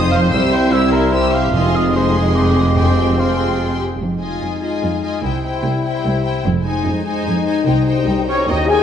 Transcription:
0.00 0.29 F1 medium
0.00 0.29 F2 medium
0.00 1.37 C3 medium
0.00 0.30 F3 medium
0.00 1.49 C4 medium
0.00 0.30 D#4 medium
0.00 0.11 F4 medium
0.00 0.11 C5 medium
0.00 0.71 C5 medium
0.00 0.10 D#6 medium
0.12 0.32 D#4 soft
0.12 0.32 D#5 soft
0.12 0.21 F5 medium
0.12 0.32 C6 medium
0.31 1.53 C2 medium
0.31 1.54 C2 medium
0.31 1.37 G3 medium
0.31 1.53 E4 medium
0.31 0.51 G4 medium
0.31 0.51 C5 medium
0.31 0.51 E6 medium
0.52 0.72 E4 soft
0.52 0.72 E5 soft
0.52 0.74 G5 medium
0.52 0.73 C6 soft
0.71 1.12 E4 medium
0.71 0.93 G4 medium
0.71 0.93 C5 medium
0.71 0.92 E5 medium
0.71 0.93 E6 soft
0.92 1.13 E4 soft
0.92 1.14 A#4 medium
0.92 1.13 E5 soft
0.92 1.13 C6 medium
1.12 1.53 G4 medium
1.12 1.32 G4 medium
1.12 1.35 C5 medium
1.12 1.32 C5 soft
1.12 1.32 E6 soft
1.33 1.54 E4 soft
1.33 1.54 E5 soft
1.33 1.77 F5 medium
1.33 1.53 C6 soft
1.53 3.77 F1 medium
1.53 2.11 F2 medium
1.53 3.77 F2 medium
1.53 3.77 C3 medium
1.53 3.77 G#3 medium
1.53 3.77 C4 medium
1.53 2.59 D#4 medium
1.53 1.94 F4 medium
1.53 1.91 G#4 medium
1.53 1.91 D#5 medium
1.53 1.92 C6 soft
1.76 1.95 D#5 medium
1.93 2.77 G#3 medium
1.93 2.75 G#4 medium
1.93 2.15 C5 medium
1.93 2.75 D#5 medium
1.93 2.75 C6 soft
2.17 2.38 G#4 medium
2.36 2.77 G4 medium
2.76 3.35 F2 medium
2.76 3.78 C4 soft
2.76 3.78 F4 soft
2.76 3.21 G4 medium
2.76 3.17 G#4 soft
2.76 3.18 G5 soft
2.76 3.18 C6 soft
3.17 3.81 F4 medium
3.17 3.80 G#4 soft
3.17 3.37 C5 medium
3.17 3.80 G5 soft
3.17 3.80 C6 soft
3.39 3.60 G#4 soft
3.58 3.79 F4 soft
3.80 3.89 G4 soft
4.00 4.35 F1 soft
4.00 4.36 F2 soft
4.00 5.19 G#3 soft
4.00 5.19 D#4 soft
4.21 4.60 F4 soft
4.21 4.61 D#5 soft
4.21 4.61 G#5 soft
4.42 4.76 F2 soft
4.62 5.02 F4 soft
4.62 5.03 D#5 soft
4.62 5.02 G#5 soft
4.83 5.17 F2 soft
5.03 5.23 F4 soft
5.03 5.24 D#5 soft
5.03 5.23 G#5 soft
5.23 5.57 C2 medium
5.23 5.58 C2 medium
5.23 6.41 G3 soft
5.23 5.43 E4 soft
5.23 6.41 E4 soft
5.23 5.43 C5 soft
5.23 5.44 G5 soft
5.44 5.84 E4 soft
5.44 5.83 C5 soft
5.44 5.83 G5 soft
5.64 5.98 C2 medium
5.84 6.23 E4 soft
5.84 6.24 C5 soft
5.84 6.22 G5 soft
6.05 6.39 C2 medium
6.24 6.44 E4 soft
6.24 6.45 C5 soft
6.24 6.44 G5 soft
6.45 6.79 F1 medium
6.45 6.79 F2 medium
6.45 7.63 G#3 medium
6.45 8.24 D#4 medium
6.45 cymbal swell soft
6.64 7.03 D#4 soft
6.64 7.04 C5 soft
6.64 7.03 G#5 soft
6.85 7.19 F2 medium
7.04 7.45 D#4 soft
7.04 7.44 C5 soft
7.04 7.44 G#5 medium
7.26 7.60 F2 medium
7.45 7.65 D#4 soft
7.45 7.64 C5 soft
7.45 7.66 G#5 soft
7.65 8.00 C2 medium
7.65 8.01 C2 medium
7.65 8.25 G3 medium
7.65 7.86 D#4 soft
7.65 7.84 C5 soft
7.65 7.86 G5 soft
7.85 8.27 D#4 soft
7.85 8.26 C5 soft
7.85 8.27 G5 soft
8.07 8.42 C2 medium
8.27 8.46 C#4 medium
8.27 8.52 C#4 medium
8.27 8.48 D#4 soft
8.27 8.48 C5 soft
8.27 8.47 C#5 medium
8.27 8.48 C#5 medium
8.27 8.47 G5 soft
8.47 8.82 D#2 medium
8.47 8.68 C#4 medium
8.47 8.69 D#4 medium
8.47 8.69 D#4 soft
8.47 8.70 D#4 medium
8.47 8.68 C#5 soft
8.47 8.70 D#5 medium
8.47 8.69 D#5 medium
8.47 8.70 D#5 medium
8.47 8.69 G5 soft
8.67 8.82 D#4 soft
8.67 8.82 G#4 medium
8.67 8.82 C#5 soft
8.67 8.82 G5 soft
8.67 8.82 G#5 medium
8.72 8.82 G#4 medium

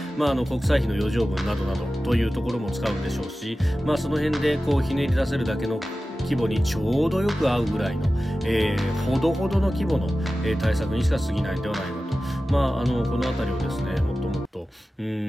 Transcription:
0.00 0.24 F3 medium
0.00 0.24 C4 medium
0.00 0.25 D4 medium
0.00 0.25 E4 medium
0.00 0.25 A4 medium
0.09 closed hi-hat soft
0.27 0.57 C2 medium
0.27 closed hi-hat medium
0.46 closed hi-hat soft
0.62 1.70 C2 loud
0.62 1.70 G3 medium
0.62 1.70 C4 medium
0.62 1.71 D4 medium
0.62 1.71 F4 medium
0.62 1.71 A#4 medium
0.62 kick loud
0.62 closed hi-hat medium
0.83 closed hi-hat soft
1.01 closed hi-hat medium
1.20 closed hi-hat medium
1.38 clap loud
1.38 closed hi-hat medium
1.57 closed hi-hat soft
1.73 2.44 C2 medium
1.73 3.20 G3 medium
1.73 3.20 C4 medium
1.73 3.21 D4 medium
1.73 3.21 F4 medium
1.73 3.22 A#4 loud
1.73 closed hi-hat medium
1.94 closed hi-hat medium
2.12 kick loud
2.12 closed hi-hat medium
2.32 closed hi-hat soft
2.49 closed hi-hat medium
2.68 3.18 C2 medium
2.68 closed hi-hat medium
2.87 clap loud
2.87 closed hi-hat medium
3.06 closed hi-hat soft
3.23 closed hi-hat loud
3.42 closed hi-hat soft
3.58 4.66 F1 medium
3.58 4.66 G3 medium
3.58 4.66 C4 medium
3.58 4.67 E4 medium
3.58 4.67 F4 medium
3.58 4.68 A4 medium
3.58 kick loud
3.58 closed hi-hat medium
3.79 closed hi-hat soft
3.97 closed hi-hat medium
4.16 closed hi-hat medium
4.34 clap loud
4.34 closed hi-hat medium
4.53 closed hi-hat soft
4.69 5.40 F1 medium
4.69 6.51 G3 medium
4.69 6.52 C4 medium
4.69 6.52 E4 medium
4.69 6.52 F4 medium
4.69 6.53 A4 loud
4.69 kick loud
4.69 closed hi-hat medium
4.90 closed hi-hat medium
5.08 kick loud
5.08 closed hi-hat medium
5.27 closed hi-hat soft
5.45 5.61 C2 medium
5.45 closed hi-hat medium
5.64 closed hi-hat medium
5.82 clap loud
5.82 closed hi-hat soft
6.02 closed hi-hat soft
6.19 6.50 F1 medium
6.19 closed hi-hat medium
6.38 closed hi-hat medium
6.55 7.62 G1 loud
6.55 7.62 G3 medium
6.55 7.63 A#3 medium
6.55 7.63 C4 medium
6.55 7.63 F4 medium
6.55 7.64 A4 medium
6.55 kick loud
6.55 closed hi-hat soft
6.75 closed hi-hat soft
6.93 closed hi-hat medium
7.12 closed hi-hat soft
7.30 clap loud
7.30 closed hi-hat soft
7.49 closed hi-hat soft
7.65 8.36 G1 medium
7.65 8.56 G3 medium
7.65 8.56 A#3 medium
7.65 8.56 C4 medium
7.65 8.57 F4 medium
7.65 8.57 A4 loud
7.65 closed hi-hat medium
7.86 closed hi-hat medium
8.04 kick loud
8.04 closed hi-hat medium
8.23 closed hi-hat soft
8.41 8.61 D2 medium
8.41 closed hi-hat medium
8.59 9.10 G1 medium
8.59 9.47 G3 loud
8.59 9.48 A#3 medium
8.59 9.48 C4 medium
8.59 9.49 F4 medium
8.59 9.49 A4 loud
8.59 closed hi-hat medium
8.79 clap loud
8.79 closed hi-hat medium
8.98 clap soft
8.98 closed hi-hat soft
9.15 9.46 C2 medium
9.15 closed hi-hat medium
9.35 closed hi-hat soft
9.51 10.59 D2 medium
9.51 10.59 F3 medium
9.51 12.09 F3 medium
9.51 10.59 C4 medium
9.51 10.59 D4 medium
9.51 10.60 E4 medium
9.51 10.60 A4 medium
9.51 12.09 E5 medium
9.51 14.45 C6 medium
9.51 14.45 D6 medium
9.51 kick loud
9.51 closed hi-hat soft
9.51 high conga soft
9.72 closed hi-hat soft
9.90 closed hi-hat medium
9.90 high conga medium
10.09 closed hi-hat soft
10.09 high conga soft
10.27 clap loud
10.27 closed hi-hat soft
10.27 high conga soft
10.46 closed hi-hat soft
10.62 11.33 D2 medium
10.62 12.09 F3 medium
10.62 12.09 C4 medium
10.62 12.10 D4 medium
10.62 12.10 E4 medium
10.62 12.10 A4 loud
10.62 kick loud
10.62 closed hi-hat medium
10.62 high conga medium
10.82 closed hi-hat soft
10.82 high conga soft
11.00 kick loud
11.00 closed hi-hat soft
11.00 high conga soft
11.19 closed hi-hat soft
11.37 11.53 C2 medium
11.37 closed hi-hat medium
11.37 high conga medium
11.56 closed hi-hat soft
11.56 high conga soft
11.75 clap loud
11.75 closed hi-hat soft
11.75 high conga soft
11.93 closed hi-hat soft
12.12 12.42 C2 medium
12.12 14.45 A#4 medium
12.12 14.45 F5 medium
12.12 closed hi-hat medium
12.12 high conga medium
12.30 closed hi-hat soft
12.30 high conga soft
12.47 13.55 C2 medium
12.47 13.55 G3 medium
12.47 13.55 C4 medium
12.47 13.56 D4 medium
12.47 13.56 F4 medium
12.47 13.56 A#4 medium
12.47 kick loud
12.47 closed hi-hat soft
12.47 high conga soft
12.68 closed hi-hat soft
12.86 closed hi-hat medium
12.86 high conga medium
13.05 closed hi-hat soft
13.05 high conga soft
13.23 clap loud
13.23 closed hi-hat soft
13.23 high conga soft
13.42 closed hi-hat soft
13.58 14.29 C2 medium
13.58 14.45 G3 medium
13.58 14.45 C4 medium
13.58 14.45 D4 medium
13.58 14.45 F4 medium
13.58 14.45 A#4 loud
13.58 closed hi-hat medium
13.58 high conga medium
13.79 closed hi-hat soft
13.79 high conga soft
13.97 kick loud
13.97 closed hi-hat medium
13.97 high conga soft
14.16 closed hi-hat soft
14.34 closed hi-hat medium
14.34 high conga medium

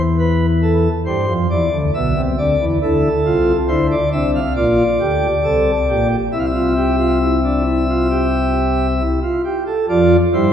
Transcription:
0.00 0.88 E2 medium
0.00 0.87 E3 medium
0.19 0.46 B4 medium
0.62 0.89 A4 medium
1.06 1.25 G2 medium
1.06 1.25 G3 medium
1.06 1.33 C5 medium
1.28 1.47 F2 medium
1.28 1.47 F3 medium
1.50 1.69 E2 medium
1.50 1.69 E3 medium
1.50 1.77 D5 medium
1.72 1.91 D2 medium
1.72 1.91 D3 medium
1.94 2.13 B1 medium
1.94 2.13 B2 medium
1.94 2.21 E5 medium
2.17 2.35 C2 medium
2.17 2.35 C3 medium
2.38 2.56 D2 medium
2.38 2.57 D3 medium
2.38 2.65 D5 medium
2.60 2.78 E2 medium
2.60 2.78 E3 medium
2.82 3.08 D2 medium
2.82 3.09 D3 medium
2.82 3.08 E4 medium
2.82 3.56 A4 medium
3.25 3.52 C2 medium
3.25 3.52 C3 medium
3.25 3.52 F4 medium
3.68 3.95 D2 medium
3.68 3.95 D3 medium
3.68 3.95 E4 medium
3.68 3.87 C5 medium
3.91 4.09 D5 medium
4.12 4.39 C2 medium
4.12 4.39 C3 medium
4.12 4.39 D4 medium
4.12 4.31 E5 medium
4.35 4.53 F5 medium
4.56 4.83 A#1 medium
4.56 4.83 A#2 medium
4.56 4.83 F4 medium
4.56 6.08 D5 medium
5.00 5.27 D2 medium
5.00 5.27 D3 medium
5.00 5.27 G4 medium
5.43 5.71 C2 medium
5.43 5.71 C3 medium
5.43 5.71 A4 medium
5.88 6.16 A#1 medium
5.88 6.16 A#2 medium
5.88 6.16 G4 medium
6.32 9.01 C2 medium
6.32 9.01 C3 medium
6.32 6.51 E4 medium
6.32 6.38 E5 medium
6.39 6.46 F5 medium
6.46 9.03 E5 medium
6.54 6.73 F4 medium
6.76 6.96 G4 medium
6.99 7.18 F4 medium
7.21 7.40 E4 medium
7.44 7.63 D4 medium
7.65 7.85 E4 medium
7.89 8.08 F4 medium
8.10 8.87 G4 medium
9.01 9.19 E4 medium
9.23 9.41 F4 medium
9.44 9.63 G4 medium
9.67 9.86 A4 medium
9.89 10.16 F2 medium
9.89 10.16 F3 medium
9.89 10.16 F4 medium
9.89 10.17 D5 medium
10.33 10.52 G2 medium
10.33 10.52 G3 medium
10.33 10.52 E4 medium
10.33 10.52 C5 medium

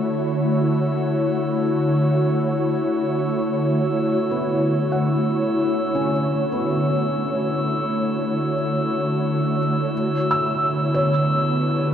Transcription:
0.00 9.91 D3 medium
0.00 9.91 A3 medium
0.00 1.63 B3 medium
0.00 11.13 E4 medium
0.00 9.91 F#4 medium
0.00 2.92 C#5 medium
0.00 11.92 C#5 medium
0.00 11.93 E6 medium
4.31 6.12 B3 medium
4.92 8.54 F#5 medium
5.95 9.57 C#4 medium
6.52 10.14 B3 medium
9.93 11.93 D3 medium
10.10 11.93 B3 medium
10.31 11.93 E6 medium
10.52 11.93 B4 medium
10.94 11.93 C#5 medium
11.07 11.93 G4 medium

